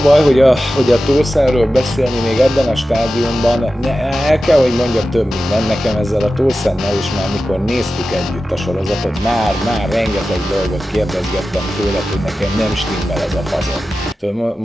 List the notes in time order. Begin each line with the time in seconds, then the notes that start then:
Already playing: G1 G2
0.00 D3 G3
0.12 G1
0.27 D2 G2 D3
0.57 G1 G2 D3 G3
0.72 G1
0.87 G1 G2 D3 G3
1.02 G1
1.17 G1 G2 D3
1.32 G1
1.46 G1 G2 D3
1.62 G1
1.76 G1 G2 D3 G3
1.91 A1
2.06 G1 G2 D3 G3
2.21 G1
2.36 G1 G2 D3 G3
2.51 G1
2.65 D2 G2 D3
2.94 G1 G2 D3 G3
3.09 G1
3.23 G1 G2 D3 G3
3.38 G1
3.53 G1 G2 D3
3.68 G1
3.83 G1 G2 D3
3.98 B1
4.12 C2 C3 G3 C4
4.28 E1
4.42 F1 F2 C3 F3
4.57 F1
4.71 F1 F2 C3 F3
4.87 F1
5.01 C2 F2 C3
5.32 F1 F2 C3 F3
5.47 F1
5.60 F1 F2 C3 F3
5.76 F1
5.90 F1 F2 C3
6.06 F1
6.20 F1 F2 C3
6.35 F1
6.50 A1 F2 C3 F3
6.65 G1
6.79 F1 F2 C3 F3
6.94 F1
7.09 F1 F2 C3 F3
7.24 F1
7.39 C2 F2 C3
7.68 F1 F2 C3 F3
7.85 F1
7.97 F1 F2 C3 F3
8.13 F1
8.27 F1 F2 C3
8.44 F1
8.58 F1 F2 C3
8.73 F1
8.87 A#1 A#2 F3 A#3
9.03 D2
9.16 G1 G2 D3 G3, kick, open hi-hat
9.32 G1, snare
9.46 G1 G2 D3 G3, kick, open hi-hat
9.61 G1, snare
9.76 D2 G2 D3, kick, open hi-hat
9.92 snare
10.06 G1 G2 D3 G3, kick, open hi-hat
10.21 G1, snare
10.36 G1 G2 D3 G3, kick, open hi-hat
10.50 G1, snare
10.65 G1 G2 D3, kick, open hi-hat
10.80 G1, snare
10.94 G1 G2 D3, kick, open hi-hat
11.09 G1, snare
11.24 B1 G2 D3 G3, kick, open hi-hat
11.39 A1, snare
11.54 G1 G2 D3 G3, kick, open hi-hat
11.69 G1, snare
11.83 G1 G2 D3 G3, kick, open hi-hat
11.98 G1, snare
12.13 D2 G2 D3, kick, open hi-hat
12.28 snare
12.42 G1 G2 D3 G3, kick, open hi-hat
12.57 G1, snare
12.72 G1 G2 D3 G3, kick, open hi-hat
12.87 G1, snare
13.01 G1 G2 D3, kick, open hi-hat
13.16 G1, snare
13.31 G1 G2 D3, kick, open hi-hat
13.46 G1, snare
13.61 C2 C3 G3 C4, kick, open hi-hat
13.76 E1, snare
13.91 F1 F2 C3 F3, kick, open hi-hat
14.06 F1, snare